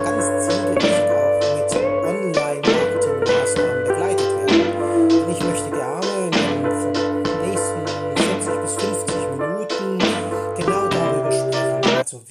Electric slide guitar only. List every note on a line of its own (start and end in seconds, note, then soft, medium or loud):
0.00 0.75 C#5 medium
0.77 0.82 C#5 medium
0.84 1.77 D5 medium
1.76 2.36 C#5 medium
2.37 2.45 D5 medium
2.67 3.09 B4 medium
3.09 3.22 A4 medium
3.22 3.28 A#4 medium
3.29 3.56 B4 medium
3.58 3.89 B4 medium
3.90 4.52 G4 medium
4.52 4.96 F4 medium
4.96 5.16 E4 medium
10.68 11.91 G4 medium
11.88 12.03 C5 medium